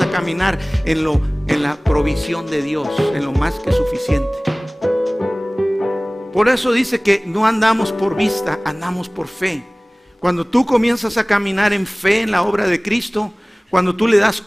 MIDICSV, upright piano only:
0, 0, Header, 1, 2, 480
1, 0, Start_track
1, 0, Key_signature, 1, "major"
1, 0, Tempo, 740741
1, 1450, Time_signature, 4, 2, 24, 8
1, 9333, End_track
2, 0, Start_track
2, 0, Title_t, "Upright piano"
2, 0, Program_c, 0, 0
2, 0, Control_c, 0, 64, 127
2, 0, Note_on_c, 0, 55, 99
2, 0, Note_on_c, 0, 62, 82
2, 0, Note_on_c, 0, 66, 82
2, 0, Note_on_c, 0, 69, 94
2, 0, Note_on_c, 0, 73, 80
2, 0, Note_on_c, 0, 74, 108
2, 576, Note_off_c, 0, 55, 0
2, 579, Note_off_c, 0, 62, 0
2, 583, Note_off_c, 0, 66, 0
2, 586, Note_off_c, 0, 69, 0
2, 611, Note_off_c, 0, 74, 0
2, 1201, Note_on_c, 0, 57, 98
2, 1208, Note_on_c, 0, 64, 90
2, 1216, Note_on_c, 0, 68, 84
2, 1219, Control_c, 0, 64, 0
2, 1220, Note_off_c, 0, 73, 0
2, 1223, Note_on_c, 0, 71, 94
2, 1231, Note_on_c, 0, 73, 114
2, 1337, Control_c, 0, 64, 127
2, 1686, Note_off_c, 0, 57, 0
2, 1689, Note_off_c, 0, 64, 0
2, 1693, Note_off_c, 0, 68, 0
2, 1697, Note_off_c, 0, 71, 0
2, 1701, Note_off_c, 0, 73, 0
2, 1832, Note_on_c, 0, 57, 74
2, 1840, Note_on_c, 0, 64, 72
2, 1847, Note_on_c, 0, 80, 72
2, 1853, Note_on_c, 0, 71, 76
2, 1862, Note_on_c, 0, 73, 87
2, 2495, Note_off_c, 0, 57, 0
2, 2499, Note_off_c, 0, 64, 0
2, 2503, Note_off_c, 0, 80, 0
2, 2506, Note_off_c, 0, 71, 0
2, 2510, Note_off_c, 0, 73, 0
2, 3119, Note_on_c, 0, 57, 71
2, 3127, Note_on_c, 0, 64, 71
2, 3134, Note_on_c, 0, 68, 74
2, 3141, Note_on_c, 0, 71, 68
2, 3148, Note_on_c, 0, 73, 84
2, 3311, Note_off_c, 0, 57, 0
2, 3315, Note_off_c, 0, 64, 0
2, 3318, Note_off_c, 0, 68, 0
2, 3321, Note_off_c, 0, 71, 0
2, 3325, Note_off_c, 0, 73, 0
2, 3362, Note_on_c, 0, 55, 76
2, 3368, Note_on_c, 0, 62, 72
2, 3377, Note_on_c, 0, 66, 71
2, 3379, Control_c, 0, 64, 0
2, 3385, Note_on_c, 0, 69, 65
2, 3390, Note_on_c, 0, 71, 84
2, 3473, Control_c, 0, 64, 127
2, 3621, Note_off_c, 0, 55, 0
2, 3624, Note_off_c, 0, 62, 0
2, 3628, Note_off_c, 0, 66, 0
2, 3632, Note_off_c, 0, 69, 0
2, 3635, Note_off_c, 0, 71, 0
2, 3751, Note_on_c, 0, 55, 81
2, 3759, Note_on_c, 0, 62, 75
2, 3766, Note_on_c, 0, 78, 69
2, 3774, Note_on_c, 0, 69, 70
2, 3781, Note_on_c, 0, 71, 94
2, 4415, Note_off_c, 0, 55, 0
2, 4419, Note_off_c, 0, 62, 0
2, 4422, Note_off_c, 0, 78, 0
2, 4426, Note_off_c, 0, 69, 0
2, 4430, Note_off_c, 0, 71, 0
2, 5042, Note_on_c, 0, 55, 97
2, 5049, Note_on_c, 0, 62, 87
2, 5057, Note_on_c, 0, 66, 83
2, 5064, Note_on_c, 0, 69, 88
2, 5072, Note_on_c, 0, 74, 102
2, 5225, Note_off_c, 0, 55, 0
2, 5235, Note_on_c, 0, 55, 77
2, 5236, Note_off_c, 0, 62, 0
2, 5240, Note_off_c, 0, 66, 0
2, 5243, Note_off_c, 0, 69, 0
2, 5247, Note_off_c, 0, 74, 0
2, 5264, Note_on_c, 0, 62, 78
2, 5295, Note_on_c, 0, 78, 79
2, 5299, Control_c, 0, 64, 0
2, 5324, Note_on_c, 0, 69, 74
2, 5353, Note_on_c, 0, 71, 95
2, 5422, Control_c, 0, 64, 127
2, 8019, Note_off_c, 0, 55, 0
2, 8048, Note_off_c, 0, 62, 0
2, 8079, Note_off_c, 0, 78, 0
2, 8108, Note_off_c, 0, 69, 0
2, 8137, Note_off_c, 0, 71, 0
2, 8840, Control_c, 0, 64, 0
2, 9333, End_track
0, 0, End_of_file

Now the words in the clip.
a caminar en, lo, en la provisión de Dios, en lo más que suficiente. Por eso dice que no andamos por vista, andamos por fe. Cuando tú comienzas a caminar en fe en la obra de Cristo, cuando tú le das